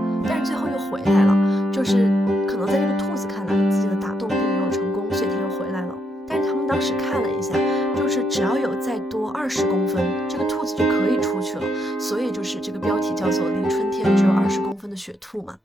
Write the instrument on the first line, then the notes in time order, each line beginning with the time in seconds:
steel-string acoustic guitar
Already playing: F3 A3 C4 F4 C5
0.24 A3 C4 F4 C5
0.64 C4 F4 C5
1.05 G3 D4 G4 B4
1.86 G3 D4 G4 B4
2.27 D4 G4 B4
2.67 G3 D4 G4 B4
3.48 G3 D4 G4 B4
4.29 C4 D4 G4 C5
4.70 D4 G4 C5
5.10 C4 D4 G4 C5
6.31 D4 G4 C5
6.71 C4 D4 G4 C5
7.13 D4 G4 C5
7.53 C4 D4 G4 C5
7.94 D4 G4 C5
8.35 C4 D4 G4 C5
9.56 D4 G4 C5
9.96 C4 D4 G4 C5
10.37 D#4 G#4 C5
10.78 C4 D#4 G#4 C5
11.19 D#4 G#4 C5
11.59 C4 D#4 G#4 C5
12.82 D#4 G#4 C5
13.23 C4 D#4 G#4 C5
13.63 C4 G4 A4
14.04 F3 G3 C4 G4 A4
14.44 C4 G4 A4